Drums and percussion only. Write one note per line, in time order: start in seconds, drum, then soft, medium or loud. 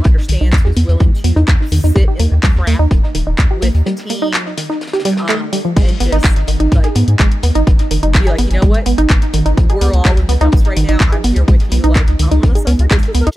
0.04 kick loud
0.04 closed hi-hat medium
0.17 snare soft
0.28 closed hi-hat medium
0.28 open hi-hat loud
0.53 kick loud
0.53 snare loud
0.53 clap loud
0.53 closed hi-hat medium
0.64 snare soft
0.77 closed hi-hat medium
0.77 open hi-hat medium
0.89 closed hi-hat soft
1.00 kick loud
1.00 closed hi-hat medium
1.24 closed hi-hat medium
1.24 open hi-hat loud
1.37 closed hi-hat soft
1.48 kick loud
1.48 snare loud
1.48 clap loud
1.48 closed hi-hat medium
1.61 snare medium
1.72 closed hi-hat medium
1.72 open hi-hat medium
1.85 closed hi-hat soft
1.96 kick loud
1.96 closed hi-hat medium
2.19 closed hi-hat medium
2.19 open hi-hat loud
2.43 kick loud
2.43 snare loud
2.43 clap loud
2.43 closed hi-hat medium
2.56 snare medium
2.67 closed hi-hat medium
2.67 open hi-hat medium
2.91 kick loud
2.91 closed hi-hat medium
3.03 snare soft
3.15 closed hi-hat medium
3.15 open hi-hat medium
3.38 kick loud
3.38 snare loud
3.38 clap loud
3.38 closed hi-hat medium
3.62 closed hi-hat medium
3.62 open hi-hat medium
3.75 closed hi-hat soft
3.86 closed hi-hat medium
3.98 snare medium
4.09 closed hi-hat medium
4.09 open hi-hat loud
4.33 snare loud
4.33 clap loud
4.33 closed hi-hat medium
4.46 snare soft
4.57 snare medium
4.57 closed hi-hat medium
4.57 open hi-hat medium
4.71 snare soft
4.81 snare medium
4.81 closed hi-hat medium
4.87 snare medium
4.87 closed hi-hat medium
4.93 snare medium
4.93 closed hi-hat medium
5.00 snare medium
5.00 closed hi-hat medium
5.05 snare medium
5.05 closed hi-hat medium
5.05 open hi-hat loud
5.17 snare medium
5.17 closed hi-hat medium
5.29 clap loud
5.29 closed hi-hat medium
5.53 closed hi-hat medium
5.53 open hi-hat medium
5.77 kick loud
5.77 closed hi-hat medium
5.77 crash medium
5.89 closed hi-hat medium
6.00 closed hi-hat medium
6.00 open hi-hat loud
6.12 closed hi-hat medium
6.24 kick loud
6.24 snare loud
6.24 clap loud
6.24 closed hi-hat medium
6.36 snare medium
6.36 closed hi-hat medium
6.47 closed hi-hat medium
6.47 open hi-hat medium
6.60 closed hi-hat medium
6.72 kick loud
6.72 closed hi-hat medium
6.83 snare soft
6.83 closed hi-hat medium
6.95 closed hi-hat medium
6.95 open hi-hat loud
7.08 closed hi-hat medium
7.19 kick loud
7.19 snare loud
7.19 clap loud
7.19 closed hi-hat medium
7.32 closed hi-hat medium
7.43 closed hi-hat medium
7.43 open hi-hat medium
7.55 closed hi-hat soft
7.55 closed hi-hat medium
7.67 kick loud
7.67 closed hi-hat medium
7.79 snare medium
7.79 closed hi-hat medium
7.91 closed hi-hat medium
7.91 open hi-hat loud
8.03 closed hi-hat medium
8.15 kick loud
8.15 snare loud
8.15 clap loud
8.15 closed hi-hat medium
8.27 snare soft
8.27 closed hi-hat medium
8.38 closed hi-hat medium
8.38 open hi-hat medium
8.51 closed hi-hat medium
8.51 closed hi-hat soft
8.62 kick loud
8.62 closed hi-hat medium
8.74 closed hi-hat medium
8.86 closed hi-hat medium
8.86 open hi-hat loud
8.98 closed hi-hat medium
8.98 closed hi-hat soft
9.09 kick loud
9.09 snare loud
9.09 clap loud
9.09 closed hi-hat medium
9.21 snare medium
9.21 closed hi-hat medium
9.33 closed hi-hat medium
9.33 open hi-hat medium
9.46 closed hi-hat soft
9.46 closed hi-hat medium
9.57 kick loud
9.57 closed hi-hat soft
9.57 closed hi-hat medium
9.70 closed hi-hat medium
9.81 closed hi-hat medium
9.81 open hi-hat loud
9.94 closed hi-hat medium
10.05 kick loud
10.05 snare loud
10.05 clap loud
10.05 closed hi-hat medium
10.17 snare soft
10.17 closed hi-hat medium
10.29 closed hi-hat medium
10.29 open hi-hat medium
10.41 closed hi-hat medium
10.52 kick loud
10.52 closed hi-hat medium
10.65 snare soft
10.65 closed hi-hat medium
10.77 closed hi-hat medium
10.77 open hi-hat loud
10.89 closed hi-hat medium
11.00 kick loud
11.00 snare loud
11.00 clap loud
11.00 closed hi-hat medium
11.12 closed hi-hat medium
11.24 closed hi-hat medium
11.24 open hi-hat medium
11.36 closed hi-hat medium
11.36 closed hi-hat soft
11.48 kick loud
11.48 closed hi-hat soft
11.48 closed hi-hat medium
11.60 snare soft
11.60 closed hi-hat medium
11.72 closed hi-hat medium
11.72 open hi-hat loud
11.84 closed hi-hat medium
11.95 kick loud
11.95 snare loud
11.95 clap loud
11.95 closed hi-hat medium
12.08 snare soft
12.08 closed hi-hat medium
12.19 closed hi-hat medium
12.19 open hi-hat medium
12.32 closed hi-hat medium
12.32 closed hi-hat soft
12.43 kick loud
12.43 closed hi-hat soft
12.43 closed hi-hat medium
12.55 closed hi-hat soft
12.67 closed hi-hat medium
12.67 open hi-hat loud
12.79 closed hi-hat soft
12.91 kick loud
12.91 snare loud
12.91 clap loud
12.91 closed hi-hat soft
12.91 closed hi-hat medium
13.03 snare soft
13.03 closed hi-hat medium
13.14 closed hi-hat medium
13.14 open hi-hat medium
13.27 closed hi-hat medium
13.27 closed hi-hat soft